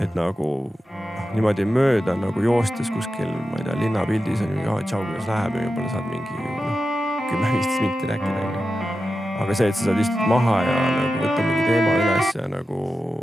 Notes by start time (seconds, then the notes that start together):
0.87 G2 F3
1.29 G3
1.70 A3
2.33 A#3
2.50 C4
2.73 A#3
2.91 A3
3.34 A#3
3.55 G3
3.74 A3
3.95 F3
4.14 G3
4.56 E3
4.77 G3
4.96 F3
5.19 A3
5.37 A#3
5.78 A3
6.39 C4
6.58 D4
7.18 C4
8.20 G2
8.41 G3
8.60 A3
8.81 F3
8.99 G3
9.78 A#3
10.18 A3
10.40 A#3
10.58 C3 C4
11.20 D4
11.38 E4
11.99 F4
12.20 G4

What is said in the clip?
et nagu noh, niimoodi mööda nagu joostes kuskil, ma ei tea, linnapildis on mingi, tšau, kuidas läheb ja võib-olla saad mingi noh, kümme-viisteist minti rääkida, onju. aga see, et sa saad istuda maha ja nagu võtta mingi teema üles ja nagu